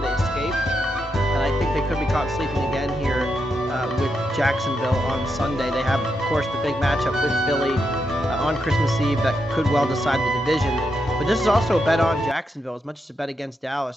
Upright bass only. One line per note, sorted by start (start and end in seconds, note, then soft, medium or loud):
0.00 0.17 G1 medium
0.20 1.12 A1 medium
1.14 2.06 G1 medium
2.08 2.55 A1 medium
2.56 3.02 F#1 medium
3.04 3.96 B1 medium
3.99 4.91 A1 medium
4.93 5.86 E1 medium
5.88 6.80 A1 medium
6.82 7.75 B1 medium
7.76 8.69 B1 medium
8.72 9.64 A1 medium
9.66 10.58 B1 medium
10.61 11.53 B1 medium
11.55 12.31 A1 medium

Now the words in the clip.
They escaped. And I think they could be caught sleeping again here uh, with Jacksonville on Sunday. They have, of course, the big matchup with Philly uh, on Christmas Eve that could well decide the division. But this is also a bet on Jacksonville as much as a bet against Dallas.